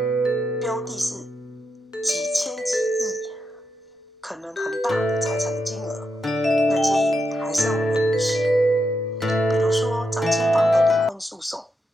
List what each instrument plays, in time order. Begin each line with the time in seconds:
Already playing: guzheng B2, vibraphone B4
0.25 vibraphone A4
1.93 vibraphone A4
2.09 vibraphone D5
2.58 vibraphone B4
2.73 vibraphone A4
4.56 vibraphone G4
4.73 vibraphone B4
4.89 guzheng A2, vibraphone A4
5.26 vibraphone D5
6.24 guzheng D3, vibraphone D5
6.44 vibraphone E5
6.51 vibraphone D5
6.58 vibraphone E5
6.77 vibraphone G5
6.94 vibraphone E5
7.13 vibraphone D5
7.58 guzheng A2, vibraphone A4
7.96 vibraphone A4
8.13 vibraphone B4
8.30 vibraphone B4
8.35 vibraphone D5
8.45 vibraphone B4
9.21 guzheng A2, vibraphone B4
9.28 vibraphone A4
10.22 guzheng E3
10.26 vibraphone E5
10.40 guzheng B3
10.58 guzheng E4
10.72 guzheng G4
10.90 guzheng B4